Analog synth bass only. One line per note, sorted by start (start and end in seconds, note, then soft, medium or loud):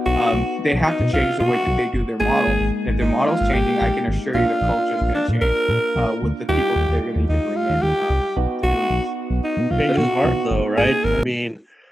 0.06 0.16 B1 loud
0.33 0.43 B1 loud
0.73 0.83 B1 loud
1.00 1.10 B2 loud
1.13 1.23 B1 loud
1.40 1.50 B2 loud
1.67 1.77 B1 loud
1.94 2.04 F#1 medium
2.20 2.31 G#1 loud
2.47 2.57 G#1 loud
2.61 2.71 G#1 medium
2.87 2.98 G#1 medium
3.01 3.11 G#1 loud
3.41 3.51 G#1 loud
3.54 3.64 G#1 loud
3.81 3.91 A#1 medium
4.08 4.18 G#1 medium
4.34 4.45 A#1 loud
4.61 4.72 A#1 loud
5.01 5.12 A#1 loud
5.28 5.39 A#2 medium
5.41 5.52 A#1 loud
5.68 5.79 A#2 medium
5.95 6.06 A#1 loud
6.22 6.32 D2 medium
6.49 6.59 D#2 loud
6.76 6.86 D#2 loud
6.89 6.99 D#2 medium
7.16 7.26 D#2 medium
7.29 7.40 D#2 loud
7.70 7.80 D#2 medium
7.83 7.93 D#2 loud
8.10 8.20 C2 medium
8.37 8.47 B1 loud
8.63 8.74 B1 loud
8.90 9.00 B1 loud
9.30 9.40 B1 loud
9.57 9.67 B2 loud
9.70 9.81 B1 loud
9.97 10.07 B2 loud
10.24 10.34 B1 loud
10.51 10.61 F#1 medium
10.77 10.88 G#1 loud
11.04 11.15 G#1 loud
11.18 11.23 G#1 medium